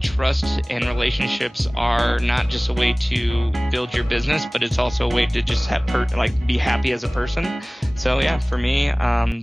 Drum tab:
HH |x-xxx-xxx-xxx-xx|x-xxx-xxx-xxx-xx|x-xxx-xxx-xx----|
SD |----r-------r---|----r-------r---|----r-----------|
BD |o---o---o---o---|o---o---o---o---|o---o---o-------|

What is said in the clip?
trust and relationships are not just a way to build your business, but it's also a way to just have per- like be happy as a person. So yeah, for me, um,